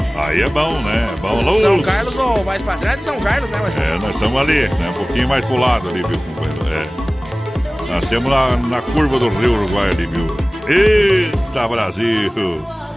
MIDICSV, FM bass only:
0, 0, Header, 1, 2, 480
1, 0, Start_track
1, 0, Tempo, 472441
1, 956, Time_signature, 4, 2, 24, 8
1, 11728, End_track
2, 0, Start_track
2, 0, Title_t, "FM bass"
2, 0, Program_c, 0, 39
2, 0, Note_on_c, 0, 33, 94
2, 336, Note_off_c, 0, 33, 0
2, 377, Note_on_c, 0, 33, 82
2, 688, Note_off_c, 0, 33, 0
2, 716, Note_on_c, 0, 33, 95
2, 920, Note_off_c, 0, 33, 0
2, 954, Note_on_c, 0, 33, 101
2, 1071, Note_off_c, 0, 33, 0
2, 1335, Note_on_c, 0, 33, 79
2, 1647, Note_off_c, 0, 33, 0
2, 1676, Note_on_c, 0, 45, 85
2, 1880, Note_off_c, 0, 45, 0
2, 1915, Note_on_c, 0, 33, 102
2, 2256, Note_off_c, 0, 33, 0
2, 2296, Note_on_c, 0, 33, 80
2, 2607, Note_off_c, 0, 33, 0
2, 2635, Note_on_c, 0, 33, 91
2, 2840, Note_off_c, 0, 33, 0
2, 2875, Note_on_c, 0, 33, 98
2, 2991, Note_off_c, 0, 33, 0
2, 3256, Note_on_c, 0, 33, 84
2, 3567, Note_off_c, 0, 33, 0
2, 3596, Note_on_c, 0, 45, 80
2, 3801, Note_off_c, 0, 45, 0
2, 3835, Note_on_c, 0, 33, 100
2, 4176, Note_off_c, 0, 33, 0
2, 4216, Note_on_c, 0, 33, 79
2, 4527, Note_off_c, 0, 33, 0
2, 4556, Note_on_c, 0, 33, 95
2, 4761, Note_off_c, 0, 33, 0
2, 4796, Note_on_c, 0, 33, 100
2, 4911, Note_off_c, 0, 33, 0
2, 5176, Note_on_c, 0, 33, 85
2, 5487, Note_off_c, 0, 33, 0
2, 5514, Note_on_c, 0, 45, 82
2, 5720, Note_off_c, 0, 45, 0
2, 5756, Note_on_c, 0, 33, 89
2, 5871, Note_off_c, 0, 33, 0
2, 6136, Note_on_c, 0, 45, 106
2, 6218, Note_off_c, 0, 45, 0
2, 6475, Note_on_c, 0, 45, 88
2, 6680, Note_off_c, 0, 45, 0
2, 6715, Note_on_c, 0, 33, 96
2, 6831, Note_off_c, 0, 33, 0
2, 7095, Note_on_c, 0, 33, 82
2, 7407, Note_off_c, 0, 33, 0
2, 7436, Note_on_c, 0, 45, 82
2, 7641, Note_off_c, 0, 45, 0
2, 7675, Note_on_c, 0, 33, 102
2, 8016, Note_off_c, 0, 33, 0
2, 8055, Note_on_c, 0, 33, 81
2, 8367, Note_off_c, 0, 33, 0
2, 8395, Note_on_c, 0, 31, 96
2, 8600, Note_off_c, 0, 31, 0
2, 8635, Note_on_c, 0, 33, 99
2, 8751, Note_off_c, 0, 33, 0
2, 9017, Note_on_c, 0, 33, 79
2, 9328, Note_off_c, 0, 33, 0
2, 9355, Note_on_c, 0, 45, 80
2, 9560, Note_off_c, 0, 45, 0
2, 9595, Note_on_c, 0, 33, 98
2, 9936, Note_off_c, 0, 33, 0
2, 9977, Note_on_c, 0, 33, 81
2, 10288, Note_off_c, 0, 33, 0
2, 10315, Note_on_c, 0, 31, 97
2, 10520, Note_off_c, 0, 31, 0
2, 10555, Note_on_c, 0, 33, 98
2, 10671, Note_off_c, 0, 33, 0
2, 10936, Note_on_c, 0, 33, 86
2, 11247, Note_off_c, 0, 33, 0
2, 11276, Note_on_c, 0, 45, 83
2, 11480, Note_off_c, 0, 45, 0
2, 11515, Note_on_c, 0, 33, 94
2, 11728, Note_off_c, 0, 33, 0
2, 11728, End_track
0, 0, End_of_file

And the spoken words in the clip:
Aí é bom, né? É bom. São Carlos ou mais pra trás de São Carlos, né, É, nós estamos ali, né? Um pouquinho mais pro lado ali, viu, companheiro? É. Nascemos na, na curva do Rio Uruguai ali, viu? Eita, Brasil!